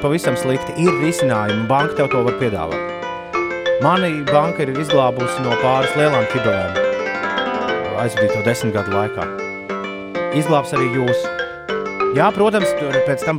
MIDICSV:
0, 0, Header, 1, 3, 480
1, 0, Start_track
1, 0, Tempo, 617920
1, 188, Time_signature, 4, 2, 24, 8
1, 10342, End_track
2, 0, Start_track
2, 0, Title_t, "Balafon"
2, 0, Program_c, 0, 12
2, 682, Note_on_c, 0, 65, 80
2, 788, Note_off_c, 0, 65, 0
2, 923, Note_on_c, 0, 72, 90
2, 1161, Note_on_c, 0, 71, 84
2, 1164, Note_off_c, 0, 72, 0
2, 1266, Note_off_c, 0, 71, 0
2, 1399, Note_on_c, 0, 69, 81
2, 1505, Note_off_c, 0, 69, 0
2, 1640, Note_on_c, 0, 67, 78
2, 1983, Note_off_c, 0, 67, 0
2, 2602, Note_on_c, 0, 65, 80
2, 2708, Note_off_c, 0, 65, 0
2, 2842, Note_on_c, 0, 72, 84
2, 3083, Note_on_c, 0, 71, 92
2, 3085, Note_off_c, 0, 72, 0
2, 3322, Note_on_c, 0, 74, 98
2, 3326, Note_off_c, 0, 71, 0
2, 3807, Note_on_c, 0, 72, 101
2, 3813, Note_off_c, 0, 74, 0
2, 4288, Note_on_c, 0, 69, 79
2, 4296, Note_off_c, 0, 72, 0
2, 4393, Note_off_c, 0, 69, 0
2, 4532, Note_on_c, 0, 71, 86
2, 4748, Note_off_c, 0, 71, 0
2, 4771, Note_on_c, 0, 72, 84
2, 5011, Note_off_c, 0, 72, 0
2, 5013, Note_on_c, 0, 74, 84
2, 5117, Note_off_c, 0, 74, 0
2, 5252, Note_on_c, 0, 72, 84
2, 5732, Note_on_c, 0, 71, 80
2, 5739, Note_off_c, 0, 72, 0
2, 5972, Note_off_c, 0, 71, 0
2, 5972, Note_on_c, 0, 69, 79
2, 6347, Note_on_c, 0, 72, 84
2, 6348, Note_off_c, 0, 69, 0
2, 6662, Note_off_c, 0, 72, 0
2, 6689, Note_on_c, 0, 69, 74
2, 6925, Note_on_c, 0, 67, 71
2, 6930, Note_off_c, 0, 69, 0
2, 7609, Note_off_c, 0, 67, 0
2, 8359, Note_on_c, 0, 65, 75
2, 8579, Note_off_c, 0, 65, 0
2, 8604, Note_on_c, 0, 72, 85
2, 8845, Note_off_c, 0, 72, 0
2, 8848, Note_on_c, 0, 71, 82
2, 9086, Note_off_c, 0, 71, 0
2, 9087, Note_on_c, 0, 69, 82
2, 9324, Note_on_c, 0, 67, 86
2, 9325, Note_off_c, 0, 69, 0
2, 9663, Note_off_c, 0, 67, 0
2, 9800, Note_on_c, 0, 74, 96
2, 10040, Note_off_c, 0, 74, 0
2, 10047, Note_on_c, 0, 72, 94
2, 10342, Note_off_c, 0, 72, 0
2, 10342, End_track
3, 0, Start_track
3, 0, Title_t, "Kora"
3, 0, Program_c, 1, 46
3, 0, Note_on_c, 1, 43, 69
3, 0, Note_on_c, 1, 69, 59
3, 0, Note_on_c, 1, 74, 62
3, 0, Note_on_c, 1, 76, 60
3, 184, Note_on_c, 1, 53, 79
3, 227, Note_off_c, 1, 43, 0
3, 231, Note_off_c, 1, 76, 0
3, 317, Note_off_c, 1, 74, 0
3, 320, Note_on_c, 1, 74, 58
3, 431, Note_on_c, 1, 71, 62
3, 623, Note_off_c, 1, 69, 0
3, 668, Note_on_c, 1, 69, 78
3, 801, Note_on_c, 1, 72, 57
3, 847, Note_off_c, 1, 71, 0
3, 1045, Note_on_c, 1, 65, 68
3, 1151, Note_off_c, 1, 74, 0
3, 1154, Note_on_c, 1, 74, 67
3, 1189, Note_off_c, 1, 53, 0
3, 1390, Note_on_c, 1, 43, 71
3, 1521, Note_off_c, 1, 69, 0
3, 1524, Note_on_c, 1, 69, 61
3, 1723, Note_off_c, 1, 72, 0
3, 1759, Note_off_c, 1, 43, 0
3, 1768, Note_on_c, 1, 43, 74
3, 1768, Note_on_c, 1, 76, 57
3, 1815, Note_off_c, 1, 65, 0
3, 1867, Note_off_c, 1, 74, 0
3, 1870, Note_on_c, 1, 74, 61
3, 2109, Note_on_c, 1, 53, 78
3, 2151, Note_off_c, 1, 43, 0
3, 2156, Note_off_c, 1, 76, 0
3, 2240, Note_off_c, 1, 74, 0
3, 2243, Note_on_c, 1, 74, 60
3, 2348, Note_on_c, 1, 71, 64
3, 2547, Note_off_c, 1, 69, 0
3, 2589, Note_on_c, 1, 69, 80
3, 2722, Note_on_c, 1, 72, 65
3, 2768, Note_off_c, 1, 71, 0
3, 2963, Note_on_c, 1, 65, 73
3, 3069, Note_off_c, 1, 74, 0
3, 3073, Note_on_c, 1, 74, 67
3, 3112, Note_off_c, 1, 53, 0
3, 3316, Note_on_c, 1, 43, 74
3, 3446, Note_off_c, 1, 69, 0
3, 3449, Note_on_c, 1, 69, 58
3, 3644, Note_off_c, 1, 72, 0
3, 3680, Note_off_c, 1, 43, 0
3, 3689, Note_on_c, 1, 43, 70
3, 3690, Note_on_c, 1, 76, 60
3, 3737, Note_off_c, 1, 65, 0
3, 3793, Note_off_c, 1, 74, 0
3, 3796, Note_on_c, 1, 74, 62
3, 4036, Note_on_c, 1, 53, 82
3, 4074, Note_off_c, 1, 43, 0
3, 4082, Note_off_c, 1, 76, 0
3, 4102, Note_on_c, 1, 79, 67
3, 4170, Note_on_c, 1, 81, 68
3, 4219, Note_off_c, 1, 69, 0
3, 4223, Note_on_c, 1, 69, 64
3, 4275, Note_on_c, 1, 71, 62
3, 4344, Note_on_c, 1, 72, 67
3, 4410, Note_off_c, 1, 74, 0
3, 4413, Note_on_c, 1, 74, 66
3, 4464, Note_on_c, 1, 76, 66
3, 4516, Note_off_c, 1, 69, 0
3, 4519, Note_on_c, 1, 69, 77
3, 4519, Note_on_c, 1, 77, 67
3, 4582, Note_on_c, 1, 65, 65
3, 4629, Note_off_c, 1, 76, 0
3, 4650, Note_on_c, 1, 67, 70
3, 4703, Note_off_c, 1, 69, 0
3, 4706, Note_on_c, 1, 69, 64
3, 4754, Note_off_c, 1, 71, 0
3, 4757, Note_on_c, 1, 71, 67
3, 4804, Note_off_c, 1, 72, 0
3, 4825, Note_off_c, 1, 79, 0
3, 4826, Note_on_c, 1, 72, 64
3, 4845, Note_off_c, 1, 81, 0
3, 4888, Note_off_c, 1, 65, 0
3, 4890, Note_off_c, 1, 74, 0
3, 4891, Note_on_c, 1, 65, 73
3, 4893, Note_on_c, 1, 74, 62
3, 4949, Note_on_c, 1, 76, 67
3, 4995, Note_off_c, 1, 77, 0
3, 5001, Note_on_c, 1, 77, 63
3, 5035, Note_off_c, 1, 53, 0
3, 5068, Note_on_c, 1, 79, 60
3, 5130, Note_off_c, 1, 77, 0
3, 5133, Note_on_c, 1, 77, 59
3, 5179, Note_off_c, 1, 76, 0
3, 5190, Note_on_c, 1, 76, 60
3, 5237, Note_off_c, 1, 65, 0
3, 5242, Note_off_c, 1, 74, 0
3, 5243, Note_on_c, 1, 43, 69
3, 5245, Note_on_c, 1, 74, 64
3, 5307, Note_off_c, 1, 72, 0
3, 5310, Note_on_c, 1, 72, 65
3, 5357, Note_off_c, 1, 71, 0
3, 5378, Note_on_c, 1, 71, 68
3, 5426, Note_off_c, 1, 69, 0
3, 5429, Note_on_c, 1, 69, 64
3, 5481, Note_off_c, 1, 67, 0
3, 5484, Note_on_c, 1, 67, 75
3, 5551, Note_on_c, 1, 65, 72
3, 5597, Note_off_c, 1, 76, 0
3, 5609, Note_off_c, 1, 43, 0
3, 5617, Note_on_c, 1, 64, 66
3, 5618, Note_on_c, 1, 43, 70
3, 5664, Note_off_c, 1, 77, 0
3, 5669, Note_on_c, 1, 62, 64
3, 5723, Note_on_c, 1, 60, 62
3, 5769, Note_off_c, 1, 71, 0
3, 5792, Note_off_c, 1, 79, 0
3, 5793, Note_on_c, 1, 59, 65
3, 5840, Note_off_c, 1, 72, 0
3, 5858, Note_on_c, 1, 57, 63
3, 5908, Note_off_c, 1, 59, 0
3, 5911, Note_on_c, 1, 59, 68
3, 5958, Note_off_c, 1, 60, 0
3, 5965, Note_on_c, 1, 53, 73
3, 5996, Note_off_c, 1, 43, 0
3, 6012, Note_off_c, 1, 64, 0
3, 6091, Note_off_c, 1, 74, 0
3, 6094, Note_on_c, 1, 74, 57
3, 6200, Note_on_c, 1, 72, 64
3, 6247, Note_off_c, 1, 59, 0
3, 6437, Note_off_c, 1, 69, 0
3, 6440, Note_on_c, 1, 69, 78
3, 6574, Note_off_c, 1, 72, 0
3, 6577, Note_on_c, 1, 72, 61
3, 6581, Note_off_c, 1, 67, 0
3, 6726, Note_off_c, 1, 65, 0
3, 6815, Note_on_c, 1, 65, 69
3, 6922, Note_off_c, 1, 74, 0
3, 6925, Note_on_c, 1, 74, 61
3, 6956, Note_off_c, 1, 53, 0
3, 6974, Note_off_c, 1, 62, 0
3, 7159, Note_on_c, 1, 43, 69
3, 7287, Note_off_c, 1, 69, 0
3, 7290, Note_on_c, 1, 69, 61
3, 7410, Note_off_c, 1, 57, 0
3, 7499, Note_off_c, 1, 72, 0
3, 7522, Note_off_c, 1, 43, 0
3, 7530, Note_on_c, 1, 43, 71
3, 7532, Note_on_c, 1, 76, 57
3, 7579, Note_off_c, 1, 65, 0
3, 7639, Note_off_c, 1, 74, 0
3, 7642, Note_on_c, 1, 74, 59
3, 7883, Note_on_c, 1, 53, 82
3, 7914, Note_off_c, 1, 43, 0
3, 7929, Note_off_c, 1, 76, 0
3, 8011, Note_off_c, 1, 74, 0
3, 8014, Note_on_c, 1, 74, 59
3, 8122, Note_on_c, 1, 71, 62
3, 8314, Note_off_c, 1, 69, 0
3, 8361, Note_on_c, 1, 69, 77
3, 8492, Note_on_c, 1, 72, 60
3, 8539, Note_off_c, 1, 71, 0
3, 8732, Note_on_c, 1, 65, 75
3, 8871, Note_off_c, 1, 53, 0
3, 8875, Note_off_c, 1, 74, 0
3, 9077, Note_on_c, 1, 43, 73
3, 9206, Note_off_c, 1, 69, 0
3, 9209, Note_on_c, 1, 69, 59
3, 9415, Note_off_c, 1, 72, 0
3, 9436, Note_off_c, 1, 43, 0
3, 9445, Note_on_c, 1, 43, 68
3, 9445, Note_on_c, 1, 76, 63
3, 9492, Note_off_c, 1, 65, 0
3, 9552, Note_on_c, 1, 74, 59
3, 9787, Note_on_c, 1, 53, 84
3, 9828, Note_off_c, 1, 43, 0
3, 9834, Note_off_c, 1, 76, 0
3, 9917, Note_off_c, 1, 74, 0
3, 9920, Note_on_c, 1, 74, 58
3, 10024, Note_on_c, 1, 72, 66
3, 10233, Note_off_c, 1, 69, 0
3, 10267, Note_on_c, 1, 69, 80
3, 10342, Note_off_c, 1, 53, 0
3, 10342, Note_off_c, 1, 69, 0
3, 10342, Note_off_c, 1, 72, 0
3, 10342, Note_off_c, 1, 74, 0
3, 10342, End_track
0, 0, End_of_file